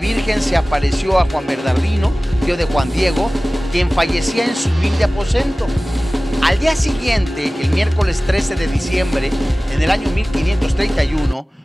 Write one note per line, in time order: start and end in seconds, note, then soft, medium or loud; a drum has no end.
0.00 11.33 C#4 medium
0.00 11.33 F4 medium
0.00 11.33 F#4 medium
0.00 2.03 G#4 medium
0.08 0.82 D#1 medium
0.08 snare medium
0.17 snare loud
0.17 closed hi-hat medium
0.17 ride medium
0.27 snare medium
0.37 snare medium
0.37 closed hi-hat medium
0.37 ride medium
0.41 snare medium
0.41 ride medium
0.46 snare medium
0.46 ride medium
0.55 kick loud
0.55 closed hi-hat medium
0.55 ride medium
0.65 snare soft
0.74 closed hi-hat medium
0.74 ride medium
0.83 kick loud
0.92 1.01 D#1 loud
0.92 snare loud
0.92 closed hi-hat medium
0.92 ride medium
1.01 snare soft
1.10 1.28 D#1 medium
1.10 snare medium
1.10 closed hi-hat medium
1.10 ride medium
1.20 kick loud
1.30 closed hi-hat medium
1.30 ride medium
1.39 closed hi-hat soft
1.48 snare loud
1.48 closed hi-hat medium
1.48 ride medium
1.58 snare soft
1.58 snare loud
1.67 2.03 D#2 medium
1.67 closed hi-hat medium
1.67 ride medium
1.76 snare soft
1.76 snare loud
1.76 ride medium
1.85 snare soft
1.85 closed hi-hat medium
1.96 ride medium
2.04 2.40 D#1 loud
2.04 5.01 A#4 medium
2.04 kick loud
2.04 closed hi-hat loud
2.04 ride medium
2.14 snare soft
2.22 snare soft
2.22 open hi-hat medium
2.22 ride medium
2.32 kick medium
2.32 snare soft
2.41 2.50 D#1 loud
2.41 snare loud
2.41 closed hi-hat medium
2.41 ride medium
2.51 snare soft
2.60 2.77 D#1 medium
2.60 closed hi-hat medium
2.60 ride medium
2.70 snare medium
2.70 closed hi-hat soft
2.79 3.08 A#1 loud
2.79 kick loud
2.79 closed hi-hat medium
2.79 open hi-hat medium
2.89 snare soft
2.97 snare loud
2.97 snare medium
2.97 closed hi-hat medium
2.97 ride medium
3.07 3.80 D#1 medium
3.16 snare loud
3.16 closed hi-hat medium
3.16 ride medium
3.26 snare medium
3.35 snare loud
3.35 closed hi-hat medium
3.35 ride medium
3.44 snare loud
3.44 ride medium
3.53 snare loud
3.53 closed hi-hat medium
3.53 ride medium
3.63 snare soft
3.72 closed hi-hat medium
3.72 ride medium
3.81 kick medium
3.90 3.99 D#1 loud
3.90 snare loud
3.90 closed hi-hat loud
3.90 ride medium
4.00 snare soft
4.09 4.26 D#1 medium
4.09 snare loud
4.09 snare medium
4.09 closed hi-hat medium
4.09 ride medium
4.19 snare soft
4.28 snare loud
4.28 closed hi-hat medium
4.28 ride medium
4.28 reverse cymbal medium
4.37 snare loud
4.37 closed hi-hat soft
4.37 ride medium
4.46 snare loud
4.46 closed hi-hat medium
4.46 ride medium
4.56 snare medium
4.56 snare loud
4.65 5.01 D#2 medium
4.65 closed hi-hat medium
4.75 snare soft
4.83 snare loud
4.83 closed hi-hat medium
4.83 ride medium
4.93 snare loud
4.93 snare soft
4.93 ride medium
5.02 5.38 D#1 loud
5.02 7.99 G#4 medium
5.02 kick loud
5.02 closed hi-hat medium
5.02 ride medium
5.11 snare soft
5.20 snare soft
5.20 open hi-hat medium
5.20 ride medium
5.31 kick medium
5.31 snare medium
5.39 5.48 D#1 loud
5.39 snare loud
5.39 closed hi-hat medium
5.39 ride medium
5.49 snare soft
5.58 5.75 D#1 medium
5.58 closed hi-hat medium
5.58 ride medium
5.68 snare medium
5.68 closed hi-hat soft
5.77 6.06 A#1 loud
5.77 kick loud
5.77 closed hi-hat medium
5.77 open hi-hat medium
5.86 snare medium
5.95 snare medium
5.95 closed hi-hat medium
5.95 ride medium
6.04 6.78 D#1 medium
6.04 snare medium
6.14 snare loud
6.14 closed hi-hat medium
6.14 ride medium
6.24 snare medium
6.33 snare medium
6.33 closed hi-hat medium
6.33 ride medium
6.37 snare loud
6.37 ride medium
6.42 snare loud
6.42 ride medium
6.52 kick loud
6.52 closed hi-hat loud
6.52 ride medium
6.61 snare soft
6.70 closed hi-hat medium
6.70 ride medium
6.79 kick medium
6.88 6.97 D#1 loud
6.88 snare loud
6.88 closed hi-hat medium
6.88 ride medium
6.98 snare soft
7.06 7.24 D#1 medium
7.06 snare medium
7.06 closed hi-hat medium
7.06 ride medium
7.17 kick medium
7.26 closed hi-hat medium
7.26 ride medium
7.35 closed hi-hat soft
7.45 snare loud
7.45 closed hi-hat medium
7.45 ride medium
7.54 snare loud
7.54 snare soft
7.63 7.99 D#2 loud
7.63 closed hi-hat medium
7.63 ride medium
7.72 snare loud
7.72 snare soft
7.72 ride medium
7.82 snare soft
7.82 closed hi-hat medium
7.91 ride medium
8.01 8.37 D#1 loud
8.01 10.98 C5 medium
8.01 kick loud
8.01 closed hi-hat loud
8.01 ride medium
8.10 snare soft
8.19 snare soft
8.19 open hi-hat medium
8.19 ride medium
8.28 kick medium
8.28 snare medium
8.38 8.46 D#1 loud
8.38 snare loud
8.38 closed hi-hat medium
8.38 ride medium
8.48 snare soft
8.56 8.73 D#1 medium
8.56 closed hi-hat medium
8.56 ride medium
8.66 snare medium
8.66 closed hi-hat soft
8.75 9.05 A#1 medium
8.75 kick loud
8.75 closed hi-hat medium
8.75 open hi-hat medium
8.84 snare medium
8.93 snare medium
8.93 closed hi-hat medium
8.93 ride medium
9.03 9.76 D#1 medium
9.03 snare medium
9.12 snare loud
9.12 closed hi-hat medium
9.12 ride medium
9.22 snare medium
9.31 snare loud
9.31 closed hi-hat medium
9.31 ride medium
9.40 snare loud
9.40 ride medium
9.45 snare medium
9.45 ride medium
9.50 kick loud
9.50 closed hi-hat medium
9.50 ride medium
9.59 snare soft
9.68 closed hi-hat medium
9.68 ride medium
9.78 kick loud
9.87 9.95 D#1 loud
9.87 snare loud
9.87 closed hi-hat loud
9.87 ride medium
9.96 snare soft
10.05 10.44 D#1 medium
10.05 snare loud
10.05 snare medium
10.05 closed hi-hat medium
10.05 ride medium
10.16 kick medium
10.24 closed hi-hat medium
10.24 ride medium
10.34 snare loud
10.34 closed hi-hat soft
10.34 ride medium
10.43 10.60 A#1 loud
10.43 kick medium
10.43 snare loud
10.43 closed hi-hat medium
10.52 snare loud
10.52 closed hi-hat medium
10.52 ride medium
10.61 10.97 D#1 medium
10.61 snare loud
10.61 closed hi-hat medium
10.61 ride medium
10.70 kick loud
10.70 snare soft
10.80 snare loud
10.80 closed hi-hat medium
10.80 ride medium
10.89 snare loud
10.89 ride medium
10.99 11.33 D#1 loud
10.99 11.33 G#4 medium
10.99 kick loud
10.99 closed hi-hat medium
10.99 ride medium
11.08 snare soft
11.17 snare soft
11.17 open hi-hat medium
11.17 ride medium
11.26 kick medium
11.26 snare medium